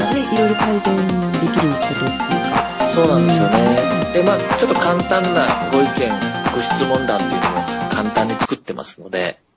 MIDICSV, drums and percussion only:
0, 0, Header, 1, 2, 480
1, 0, Start_track
1, 0, Tempo, 487805
1, 1075, Time_signature, 4, 2, 24, 8
1, 8320, End_track
2, 0, Start_track
2, 0, Title_t, "Drums"
2, 0, Note_on_c, 9, 54, 59
2, 2, Note_on_c, 9, 42, 52
2, 2, Note_on_c, 9, 64, 100
2, 98, Note_off_c, 9, 54, 0
2, 100, Note_off_c, 9, 42, 0
2, 100, Note_off_c, 9, 64, 0
2, 113, Note_on_c, 9, 54, 43
2, 114, Note_on_c, 9, 36, 127
2, 114, Note_on_c, 9, 42, 52
2, 114, Note_on_c, 9, 51, 67
2, 211, Note_off_c, 9, 54, 0
2, 212, Note_off_c, 9, 42, 0
2, 212, Note_off_c, 9, 51, 0
2, 213, Note_off_c, 9, 36, 0
2, 242, Note_on_c, 9, 42, 26
2, 340, Note_off_c, 9, 42, 0
2, 353, Note_on_c, 9, 54, 93
2, 354, Note_on_c, 9, 46, 111
2, 358, Note_on_c, 9, 63, 62
2, 452, Note_off_c, 9, 46, 0
2, 452, Note_off_c, 9, 54, 0
2, 457, Note_off_c, 9, 63, 0
2, 481, Note_on_c, 9, 42, 52
2, 482, Note_on_c, 9, 54, 49
2, 580, Note_off_c, 9, 42, 0
2, 580, Note_off_c, 9, 54, 0
2, 590, Note_on_c, 9, 54, 44
2, 594, Note_on_c, 9, 36, 127
2, 594, Note_on_c, 9, 39, 124
2, 594, Note_on_c, 9, 42, 50
2, 594, Note_on_c, 9, 51, 67
2, 689, Note_off_c, 9, 54, 0
2, 693, Note_off_c, 9, 36, 0
2, 693, Note_off_c, 9, 39, 0
2, 693, Note_off_c, 9, 42, 0
2, 693, Note_off_c, 9, 51, 0
2, 721, Note_on_c, 9, 42, 27
2, 820, Note_off_c, 9, 42, 0
2, 832, Note_on_c, 9, 54, 100
2, 834, Note_on_c, 9, 46, 114
2, 834, Note_on_c, 9, 76, 69
2, 931, Note_off_c, 9, 54, 0
2, 932, Note_off_c, 9, 46, 0
2, 932, Note_off_c, 9, 76, 0
2, 957, Note_on_c, 9, 54, 51
2, 961, Note_on_c, 9, 42, 50
2, 966, Note_on_c, 9, 63, 85
2, 1056, Note_off_c, 9, 54, 0
2, 1059, Note_off_c, 9, 42, 0
2, 1065, Note_off_c, 9, 63, 0
2, 1068, Note_on_c, 9, 54, 37
2, 1074, Note_on_c, 9, 36, 118
2, 1074, Note_on_c, 9, 42, 52
2, 1074, Note_on_c, 9, 51, 69
2, 1167, Note_off_c, 9, 54, 0
2, 1172, Note_off_c, 9, 42, 0
2, 1172, Note_off_c, 9, 51, 0
2, 1173, Note_off_c, 9, 36, 0
2, 1201, Note_on_c, 9, 42, 26
2, 1300, Note_off_c, 9, 42, 0
2, 1314, Note_on_c, 9, 46, 108
2, 1315, Note_on_c, 9, 54, 90
2, 1413, Note_off_c, 9, 46, 0
2, 1413, Note_off_c, 9, 54, 0
2, 1436, Note_on_c, 9, 54, 48
2, 1442, Note_on_c, 9, 42, 54
2, 1442, Note_on_c, 9, 64, 89
2, 1535, Note_off_c, 9, 54, 0
2, 1540, Note_off_c, 9, 42, 0
2, 1540, Note_off_c, 9, 64, 0
2, 1554, Note_on_c, 9, 39, 122
2, 1554, Note_on_c, 9, 42, 52
2, 1554, Note_on_c, 9, 51, 71
2, 1555, Note_on_c, 9, 36, 127
2, 1557, Note_on_c, 9, 54, 43
2, 1652, Note_off_c, 9, 39, 0
2, 1652, Note_off_c, 9, 42, 0
2, 1652, Note_off_c, 9, 51, 0
2, 1653, Note_off_c, 9, 36, 0
2, 1655, Note_off_c, 9, 54, 0
2, 1680, Note_on_c, 9, 63, 83
2, 1682, Note_on_c, 9, 42, 27
2, 1779, Note_off_c, 9, 63, 0
2, 1780, Note_off_c, 9, 42, 0
2, 1792, Note_on_c, 9, 54, 84
2, 1794, Note_on_c, 9, 46, 112
2, 1890, Note_off_c, 9, 54, 0
2, 1893, Note_off_c, 9, 46, 0
2, 1920, Note_on_c, 9, 64, 97
2, 1921, Note_on_c, 9, 42, 52
2, 1925, Note_on_c, 9, 54, 58
2, 2019, Note_off_c, 9, 42, 0
2, 2019, Note_off_c, 9, 64, 0
2, 2023, Note_off_c, 9, 54, 0
2, 2034, Note_on_c, 9, 42, 55
2, 2034, Note_on_c, 9, 51, 75
2, 2035, Note_on_c, 9, 36, 116
2, 2038, Note_on_c, 9, 54, 39
2, 2133, Note_off_c, 9, 36, 0
2, 2133, Note_off_c, 9, 42, 0
2, 2133, Note_off_c, 9, 51, 0
2, 2137, Note_off_c, 9, 54, 0
2, 2162, Note_on_c, 9, 42, 27
2, 2162, Note_on_c, 9, 76, 67
2, 2260, Note_off_c, 9, 42, 0
2, 2260, Note_off_c, 9, 76, 0
2, 2271, Note_on_c, 9, 54, 96
2, 2275, Note_on_c, 9, 46, 113
2, 2279, Note_on_c, 9, 63, 72
2, 2369, Note_off_c, 9, 54, 0
2, 2373, Note_off_c, 9, 46, 0
2, 2377, Note_off_c, 9, 63, 0
2, 2401, Note_on_c, 9, 54, 49
2, 2402, Note_on_c, 9, 42, 52
2, 2500, Note_off_c, 9, 42, 0
2, 2500, Note_off_c, 9, 54, 0
2, 2515, Note_on_c, 9, 36, 119
2, 2515, Note_on_c, 9, 39, 120
2, 2515, Note_on_c, 9, 42, 50
2, 2515, Note_on_c, 9, 51, 69
2, 2520, Note_on_c, 9, 54, 43
2, 2613, Note_off_c, 9, 36, 0
2, 2613, Note_off_c, 9, 39, 0
2, 2613, Note_off_c, 9, 42, 0
2, 2613, Note_off_c, 9, 51, 0
2, 2618, Note_off_c, 9, 54, 0
2, 2643, Note_on_c, 9, 42, 28
2, 2741, Note_off_c, 9, 42, 0
2, 2753, Note_on_c, 9, 54, 91
2, 2756, Note_on_c, 9, 46, 112
2, 2756, Note_on_c, 9, 76, 71
2, 2851, Note_off_c, 9, 54, 0
2, 2854, Note_off_c, 9, 46, 0
2, 2854, Note_off_c, 9, 76, 0
2, 2881, Note_on_c, 9, 54, 49
2, 2883, Note_on_c, 9, 42, 51
2, 2885, Note_on_c, 9, 63, 88
2, 2980, Note_off_c, 9, 54, 0
2, 2981, Note_off_c, 9, 42, 0
2, 2983, Note_off_c, 9, 63, 0
2, 2995, Note_on_c, 9, 36, 115
2, 2995, Note_on_c, 9, 42, 54
2, 2995, Note_on_c, 9, 51, 69
2, 2995, Note_on_c, 9, 54, 42
2, 3093, Note_off_c, 9, 36, 0
2, 3093, Note_off_c, 9, 42, 0
2, 3093, Note_off_c, 9, 51, 0
2, 3093, Note_off_c, 9, 54, 0
2, 3122, Note_on_c, 9, 42, 28
2, 3220, Note_off_c, 9, 42, 0
2, 3231, Note_on_c, 9, 54, 88
2, 3235, Note_on_c, 9, 46, 105
2, 3329, Note_off_c, 9, 54, 0
2, 3333, Note_off_c, 9, 46, 0
2, 3356, Note_on_c, 9, 64, 99
2, 3362, Note_on_c, 9, 54, 51
2, 3363, Note_on_c, 9, 42, 57
2, 3454, Note_off_c, 9, 64, 0
2, 3460, Note_off_c, 9, 54, 0
2, 3461, Note_off_c, 9, 42, 0
2, 3475, Note_on_c, 9, 36, 119
2, 3475, Note_on_c, 9, 39, 121
2, 3475, Note_on_c, 9, 42, 56
2, 3475, Note_on_c, 9, 51, 72
2, 3475, Note_on_c, 9, 54, 35
2, 3573, Note_off_c, 9, 36, 0
2, 3573, Note_off_c, 9, 39, 0
2, 3573, Note_off_c, 9, 54, 0
2, 3574, Note_off_c, 9, 42, 0
2, 3574, Note_off_c, 9, 51, 0
2, 3601, Note_on_c, 9, 63, 79
2, 3602, Note_on_c, 9, 42, 27
2, 3602, Note_on_c, 9, 76, 64
2, 3699, Note_off_c, 9, 63, 0
2, 3701, Note_off_c, 9, 42, 0
2, 3701, Note_off_c, 9, 76, 0
2, 3713, Note_on_c, 9, 54, 82
2, 3715, Note_on_c, 9, 46, 101
2, 3812, Note_off_c, 9, 54, 0
2, 3813, Note_off_c, 9, 46, 0
2, 3835, Note_on_c, 9, 54, 49
2, 3843, Note_on_c, 9, 42, 55
2, 3848, Note_on_c, 9, 64, 94
2, 3934, Note_off_c, 9, 54, 0
2, 3941, Note_off_c, 9, 42, 0
2, 3947, Note_off_c, 9, 64, 0
2, 3950, Note_on_c, 9, 54, 42
2, 3955, Note_on_c, 9, 36, 120
2, 3955, Note_on_c, 9, 42, 54
2, 3955, Note_on_c, 9, 51, 73
2, 4049, Note_off_c, 9, 54, 0
2, 4053, Note_off_c, 9, 36, 0
2, 4054, Note_off_c, 9, 42, 0
2, 4054, Note_off_c, 9, 51, 0
2, 4082, Note_on_c, 9, 42, 26
2, 4181, Note_off_c, 9, 42, 0
2, 4193, Note_on_c, 9, 63, 67
2, 4195, Note_on_c, 9, 46, 106
2, 4196, Note_on_c, 9, 54, 92
2, 4291, Note_off_c, 9, 63, 0
2, 4293, Note_off_c, 9, 46, 0
2, 4295, Note_off_c, 9, 54, 0
2, 4323, Note_on_c, 9, 42, 55
2, 4323, Note_on_c, 9, 54, 55
2, 4421, Note_off_c, 9, 42, 0
2, 4421, Note_off_c, 9, 54, 0
2, 4435, Note_on_c, 9, 36, 115
2, 4435, Note_on_c, 9, 39, 114
2, 4436, Note_on_c, 9, 42, 54
2, 4436, Note_on_c, 9, 51, 68
2, 4437, Note_on_c, 9, 54, 38
2, 4533, Note_off_c, 9, 36, 0
2, 4534, Note_off_c, 9, 39, 0
2, 4534, Note_off_c, 9, 42, 0
2, 4534, Note_off_c, 9, 51, 0
2, 4536, Note_off_c, 9, 54, 0
2, 4563, Note_on_c, 9, 42, 28
2, 4661, Note_off_c, 9, 42, 0
2, 4676, Note_on_c, 9, 46, 111
2, 4676, Note_on_c, 9, 54, 100
2, 4676, Note_on_c, 9, 76, 75
2, 4774, Note_off_c, 9, 46, 0
2, 4774, Note_off_c, 9, 54, 0
2, 4774, Note_off_c, 9, 76, 0
2, 4801, Note_on_c, 9, 63, 86
2, 4803, Note_on_c, 9, 42, 54
2, 4804, Note_on_c, 9, 54, 53
2, 4900, Note_off_c, 9, 63, 0
2, 4901, Note_off_c, 9, 42, 0
2, 4903, Note_off_c, 9, 54, 0
2, 4915, Note_on_c, 9, 36, 112
2, 4916, Note_on_c, 9, 42, 54
2, 4916, Note_on_c, 9, 51, 70
2, 4920, Note_on_c, 9, 54, 38
2, 5014, Note_off_c, 9, 36, 0
2, 5015, Note_off_c, 9, 42, 0
2, 5015, Note_off_c, 9, 51, 0
2, 5018, Note_off_c, 9, 54, 0
2, 5043, Note_on_c, 9, 42, 28
2, 5142, Note_off_c, 9, 42, 0
2, 5154, Note_on_c, 9, 54, 98
2, 5156, Note_on_c, 9, 46, 108
2, 5252, Note_off_c, 9, 54, 0
2, 5255, Note_off_c, 9, 46, 0
2, 5276, Note_on_c, 9, 64, 84
2, 5281, Note_on_c, 9, 54, 53
2, 5283, Note_on_c, 9, 42, 57
2, 5374, Note_off_c, 9, 64, 0
2, 5379, Note_off_c, 9, 54, 0
2, 5381, Note_off_c, 9, 42, 0
2, 5395, Note_on_c, 9, 36, 119
2, 5396, Note_on_c, 9, 39, 122
2, 5397, Note_on_c, 9, 42, 59
2, 5397, Note_on_c, 9, 51, 77
2, 5398, Note_on_c, 9, 54, 39
2, 5494, Note_off_c, 9, 36, 0
2, 5495, Note_off_c, 9, 39, 0
2, 5495, Note_off_c, 9, 42, 0
2, 5495, Note_off_c, 9, 51, 0
2, 5496, Note_off_c, 9, 54, 0
2, 5522, Note_on_c, 9, 63, 87
2, 5523, Note_on_c, 9, 42, 29
2, 5621, Note_off_c, 9, 42, 0
2, 5621, Note_off_c, 9, 63, 0
2, 5633, Note_on_c, 9, 54, 82
2, 5636, Note_on_c, 9, 46, 109
2, 5732, Note_off_c, 9, 54, 0
2, 5734, Note_off_c, 9, 46, 0
2, 5762, Note_on_c, 9, 54, 48
2, 5763, Note_on_c, 9, 42, 59
2, 5764, Note_on_c, 9, 64, 82
2, 5861, Note_off_c, 9, 42, 0
2, 5861, Note_off_c, 9, 54, 0
2, 5862, Note_off_c, 9, 64, 0
2, 5874, Note_on_c, 9, 54, 37
2, 5875, Note_on_c, 9, 36, 117
2, 5875, Note_on_c, 9, 42, 54
2, 5875, Note_on_c, 9, 51, 73
2, 5972, Note_off_c, 9, 54, 0
2, 5973, Note_off_c, 9, 36, 0
2, 5974, Note_off_c, 9, 42, 0
2, 5974, Note_off_c, 9, 51, 0
2, 6003, Note_on_c, 9, 42, 29
2, 6003, Note_on_c, 9, 76, 64
2, 6101, Note_off_c, 9, 42, 0
2, 6101, Note_off_c, 9, 76, 0
2, 6115, Note_on_c, 9, 46, 103
2, 6117, Note_on_c, 9, 54, 97
2, 6119, Note_on_c, 9, 63, 72
2, 6214, Note_off_c, 9, 46, 0
2, 6215, Note_off_c, 9, 54, 0
2, 6218, Note_off_c, 9, 63, 0
2, 6243, Note_on_c, 9, 42, 59
2, 6246, Note_on_c, 9, 54, 47
2, 6341, Note_off_c, 9, 42, 0
2, 6344, Note_off_c, 9, 54, 0
2, 6355, Note_on_c, 9, 36, 120
2, 6355, Note_on_c, 9, 39, 116
2, 6355, Note_on_c, 9, 42, 53
2, 6355, Note_on_c, 9, 51, 75
2, 6453, Note_off_c, 9, 36, 0
2, 6454, Note_off_c, 9, 39, 0
2, 6454, Note_off_c, 9, 42, 0
2, 6454, Note_off_c, 9, 51, 0
2, 6483, Note_on_c, 9, 42, 29
2, 6581, Note_off_c, 9, 42, 0
2, 6595, Note_on_c, 9, 46, 108
2, 6595, Note_on_c, 9, 54, 83
2, 6595, Note_on_c, 9, 76, 70
2, 6694, Note_off_c, 9, 46, 0
2, 6694, Note_off_c, 9, 54, 0
2, 6694, Note_off_c, 9, 76, 0
2, 6715, Note_on_c, 9, 63, 83
2, 6720, Note_on_c, 9, 54, 50
2, 6723, Note_on_c, 9, 42, 56
2, 6814, Note_off_c, 9, 63, 0
2, 6819, Note_off_c, 9, 54, 0
2, 6821, Note_off_c, 9, 42, 0
2, 6830, Note_on_c, 9, 54, 39
2, 6835, Note_on_c, 9, 36, 119
2, 6835, Note_on_c, 9, 42, 57
2, 6835, Note_on_c, 9, 51, 67
2, 6928, Note_off_c, 9, 54, 0
2, 6933, Note_off_c, 9, 36, 0
2, 6934, Note_off_c, 9, 42, 0
2, 6934, Note_off_c, 9, 51, 0
2, 6963, Note_on_c, 9, 42, 29
2, 7061, Note_off_c, 9, 42, 0
2, 7069, Note_on_c, 9, 54, 92
2, 7075, Note_on_c, 9, 46, 105
2, 7167, Note_off_c, 9, 54, 0
2, 7173, Note_off_c, 9, 46, 0
2, 7196, Note_on_c, 9, 64, 97
2, 7202, Note_on_c, 9, 42, 57
2, 7204, Note_on_c, 9, 54, 50
2, 7295, Note_off_c, 9, 64, 0
2, 7301, Note_off_c, 9, 42, 0
2, 7303, Note_off_c, 9, 54, 0
2, 7314, Note_on_c, 9, 54, 39
2, 7315, Note_on_c, 9, 36, 116
2, 7315, Note_on_c, 9, 39, 127
2, 7315, Note_on_c, 9, 42, 56
2, 7315, Note_on_c, 9, 51, 74
2, 7413, Note_off_c, 9, 36, 0
2, 7413, Note_off_c, 9, 39, 0
2, 7413, Note_off_c, 9, 54, 0
2, 7414, Note_off_c, 9, 42, 0
2, 7414, Note_off_c, 9, 51, 0
2, 7441, Note_on_c, 9, 63, 87
2, 7442, Note_on_c, 9, 42, 30
2, 7442, Note_on_c, 9, 76, 61
2, 7540, Note_off_c, 9, 63, 0
2, 7541, Note_off_c, 9, 42, 0
2, 7541, Note_off_c, 9, 76, 0
2, 7556, Note_on_c, 9, 46, 108
2, 7562, Note_on_c, 9, 54, 82
2, 7654, Note_off_c, 9, 46, 0
2, 7660, Note_off_c, 9, 54, 0
2, 7678, Note_on_c, 9, 54, 52
2, 7682, Note_on_c, 9, 64, 88
2, 7683, Note_on_c, 9, 42, 57
2, 7776, Note_off_c, 9, 54, 0
2, 7781, Note_off_c, 9, 42, 0
2, 7781, Note_off_c, 9, 64, 0
2, 7795, Note_on_c, 9, 36, 118
2, 7795, Note_on_c, 9, 42, 58
2, 7795, Note_on_c, 9, 51, 72
2, 7795, Note_on_c, 9, 54, 39
2, 7893, Note_off_c, 9, 36, 0
2, 7893, Note_off_c, 9, 42, 0
2, 7893, Note_off_c, 9, 51, 0
2, 7894, Note_off_c, 9, 54, 0
2, 7923, Note_on_c, 9, 42, 28
2, 8021, Note_off_c, 9, 42, 0
2, 8030, Note_on_c, 9, 54, 86
2, 8031, Note_on_c, 9, 63, 69
2, 8035, Note_on_c, 9, 46, 105
2, 8035, Note_on_c, 9, 76, 87
2, 8129, Note_off_c, 9, 54, 0
2, 8130, Note_off_c, 9, 63, 0
2, 8133, Note_off_c, 9, 46, 0
2, 8133, Note_off_c, 9, 76, 0
2, 8161, Note_on_c, 9, 54, 56
2, 8162, Note_on_c, 9, 42, 58
2, 8260, Note_off_c, 9, 54, 0
2, 8261, Note_off_c, 9, 42, 0
2, 8273, Note_on_c, 9, 54, 37
2, 8275, Note_on_c, 9, 36, 113
2, 8275, Note_on_c, 9, 39, 127
2, 8276, Note_on_c, 9, 42, 58
2, 8276, Note_on_c, 9, 51, 73
2, 8320, Note_off_c, 9, 36, 0
2, 8320, Note_off_c, 9, 39, 0
2, 8320, Note_off_c, 9, 42, 0
2, 8320, Note_off_c, 9, 51, 0
2, 8320, Note_off_c, 9, 54, 0
2, 8320, End_track
0, 0, End_of_file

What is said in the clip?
そうですすね。いろいろ改善できることっていうか。そうなんですよねで、まあ、ちょっと簡単なご意見、ご質問欄っていうのも簡単に作ってますので、